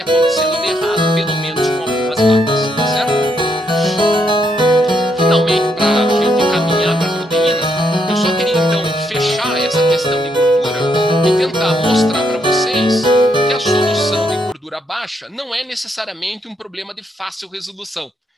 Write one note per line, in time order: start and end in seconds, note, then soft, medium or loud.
0.07 0.25 E4 medium
0.07 0.21 B4 medium
0.22 0.37 C#5 medium
0.37 0.52 D#4 medium
0.37 0.95 D#5 medium
0.52 0.67 E4 medium
0.66 0.81 F#4 medium
0.81 0.95 G#4 medium
0.96 1.16 E3 medium
0.96 1.55 G#4 medium
0.96 1.15 E5 medium
1.27 1.46 D#3 medium
1.27 1.46 G#5 medium
1.56 1.75 C#3 medium
1.56 2.15 F#4 medium
1.56 1.75 F#5 medium
1.87 2.06 B2 medium
1.87 2.05 E5 medium
2.17 2.36 A2 medium
2.17 2.36 E4 medium
2.17 2.76 A5 medium
2.47 2.66 C#3 medium
2.47 2.62 D#4 medium
2.63 2.77 C#4 medium
2.78 2.96 D#3 medium
2.78 3.36 B3 medium
2.78 2.92 G#5 medium
2.92 3.07 F#5 medium
3.08 3.27 C#3 medium
3.08 3.22 E5 medium
3.23 3.38 F#5 medium
3.38 3.57 D#3 medium
3.38 3.97 F#4 medium
3.38 3.57 G#5 medium
3.68 3.83 E3 medium
3.68 3.87 F#5 medium
3.84 3.99 F#3 medium
3.98 4.57 G#3 medium
3.98 4.17 E4 medium
3.98 4.13 E5 medium
4.13 4.28 F#5 medium
4.28 4.47 D#4 medium
4.28 4.43 G#5 medium
4.43 4.58 A5 medium
4.58 4.77 D#3 medium
4.58 5.76 B3 medium
4.58 4.77 B4 medium
4.88 5.08 F#3 medium
4.88 5.08 A#4 medium
5.18 5.38 E3 medium
5.18 5.38 G#4 medium
5.49 5.68 D#3 medium
5.49 5.68 F#4 medium
5.79 6.39 G#3 medium
5.79 5.95 C#4 medium
5.79 5.99 E4 medium
5.94 6.10 B3 medium
6.09 6.25 A#3 medium
6.09 6.28 G#4 medium
6.24 6.40 B3 medium
6.40 6.55 F#3 medium
6.40 7.58 C#4 medium
6.40 6.59 A#4 medium
6.55 6.70 E3 medium
6.70 6.85 D#3 medium
6.70 6.89 G#4 medium
6.86 7.01 E3 medium
7.00 7.20 F#3 medium
7.00 7.20 A#4 medium
7.31 7.50 E3 medium
7.31 7.46 B4 medium
7.47 7.62 C#5 medium
7.62 7.77 D#3 medium
7.62 8.21 D#4 medium
7.62 8.21 D#5 medium
7.77 7.92 E3 medium
7.92 8.07 F#3 medium
8.08 8.23 G#3 medium
8.23 8.42 F#3 medium
8.23 8.38 C#5 medium
8.38 8.53 B4 soft
8.54 8.73 E3 medium
8.54 8.69 A#4 medium
8.69 8.84 C#5 medium
8.84 9.03 D#3 medium
8.84 9.03 D#5 medium
9.15 9.33 C#3 medium
9.15 9.29 F#5 medium
9.30 9.44 E5 medium
9.44 9.63 B2 medium
9.44 9.59 D#5 medium
9.60 9.74 C#5 medium
9.74 9.93 D#3 medium
9.74 9.89 B4 medium
9.90 10.04 A#4 medium
10.05 10.63 C#3 medium
10.05 10.23 C#5 medium
10.35 10.53 B4 medium
10.64 10.79 B2 medium
10.64 10.83 A#4 medium
10.80 10.94 C#3 medium
10.94 11.09 D#3 medium
10.94 11.13 G#4 medium
11.09 11.24 E3 medium
11.24 11.43 F#3 medium
11.24 11.43 F#4 medium
11.54 11.69 E3 medium
11.54 11.73 A#4 medium
11.69 11.84 D#3 medium
11.84 12.03 A2 medium
11.84 12.42 C#4 medium
11.84 12.03 F#5 medium
12.13 12.32 B2 medium
12.13 12.32 E5 medium
12.44 12.62 C#3 medium
12.44 13.03 F#4 medium
12.44 12.63 D5 medium
12.73 12.93 A2 medium
12.73 12.93 C#5 medium
13.04 13.23 B2 medium
13.04 13.64 G#4 medium
13.04 13.23 B4 medium
13.34 13.54 C#3 medium
13.34 13.54 D5 medium
13.66 14.52 G#2 medium
13.66 13.81 F#4 medium
13.66 14.52 C#5 medium
13.81 13.96 E4 medium
13.97 14.12 D4 medium
14.13 14.28 E4 medium
14.28 14.52 F#4 medium